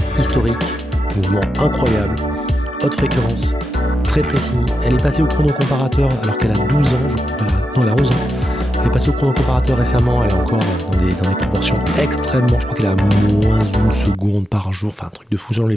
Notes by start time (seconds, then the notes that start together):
Already playing: D5
0.00 B1 A3 B3 D4 F#4 A4 C#5, sub drop
0.30 closed hi-hat, shaker
0.48 D4 F#4 A4 C#5, closed hi-hat
0.61 snare, closed hi-hat
0.79 closed hi-hat
0.92 D4 F#4 A4 E5, kick, closed hi-hat
1.10 snare
1.23 D4 F#4 A4 B4, closed hi-hat
1.42 B1
1.55 D4 F#4 A4 E5, closed hi-hat, shaker
1.86 D2, snare, closed hi-hat
2.05 D4 F#4 A4 E5
2.17 D4 F#4 A4 D5, closed hi-hat
2.49 kick, closed hi-hat
2.80 closed hi-hat, shaker
2.98 B1 D4 F#4 A4 C#5, closed hi-hat
3.11 snare, closed hi-hat
3.29 closed hi-hat
3.42 D4 F#4 A4 E5, kick, closed hi-hat
3.61 snare
3.74 B1 D4 F#4 A4 B4, closed hi-hat
4.05 D4 F#4 A4 E5, kick, closed hi-hat, shaker
4.22 D2
4.36 snare, closed hi-hat
4.54 D4 F#4 A4 E5, kick
4.67 A1 D4 F#4 A4 D5, closed hi-hat
4.99 B1 F#4, kick, closed hi-hat
5.30 closed hi-hat, shaker
5.47 D4 F#4 A4 C#5, closed hi-hat
5.61 snare, closed hi-hat
5.79 closed hi-hat
5.92 D4 F#4 A4 E5, kick, closed hi-hat
6.11 snare
6.23 D4 F#4 A4 B4, closed hi-hat
6.41 B1
6.54 D4 F#4 A4 E5, closed hi-hat, shaker
6.85 D2, snare, closed hi-hat
7.04 D4 F#4 A4 E5
7.17 D4 F#4 A4 D5, closed hi-hat
7.28 closed hi-hat
7.39 closed hi-hat
7.48 kick, closed hi-hat
7.80 shaker
7.98 B1 D4 F#4 A4 C#5, closed hi-hat
8.11 snare, closed hi-hat
8.29 closed hi-hat
8.42 B1 D4 F#4 A4 E5, kick
8.61 snare
8.74 D4 F#4 A4 B4, closed hi-hat
9.05 D4 F#4 A4 E5, kick, closed hi-hat, shaker
9.36 B1, snare, closed hi-hat
9.54 D4 F#4 A4 E5, kick
9.67 D4 F#4 A4 D5, closed hi-hat
9.98 B1 D4, kick, closed hi-hat
10.30 closed hi-hat, shaker
10.48 D4 F#4 A4 C#5, closed hi-hat
10.61 snare, closed hi-hat
10.79 closed hi-hat
10.92 D4 F#4 A4 E5, kick, closed hi-hat
11.11 snare
11.23 D4 F#4 A4 B4, closed hi-hat
11.42 B1
11.55 D4 F#4 A4 E5, closed hi-hat, shaker
11.86 D2, snare, closed hi-hat
11.89 snare
11.91 snare
11.94 snare
11.97 snare
11.99 snare
12.02 D4 F#4 A4 E5, snare
12.18 D4 F#4 A4 D5, closed hi-hat
12.24 closed hi-hat
12.28 closed hi-hat
12.48 kick, closed hi-hat
12.80 closed hi-hat, shaker
12.98 B1 D4 F#4 A4 C#5, closed hi-hat
13.11 snare, closed hi-hat
13.29 closed hi-hat
13.42 D4 F#4 A4 E5, kick, closed hi-hat
13.61 snare
13.73 B1 D4 F#4 A4 B4, closed hi-hat
14.05 D4 F#4 A4 E5, kick, closed hi-hat, shaker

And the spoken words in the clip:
historique, mouvement incroyable, haute fréquence, très précis. Elle est passée au chronocomparateur alors qu'elle a 12 ans, non elle a 11 ans. Elle est passée au chronocomparateur récemment, elle est encore euh, dans des, proportions extrêmement, je crois qu'elle a moins une seconde par jour, enfin un truc de fou selon les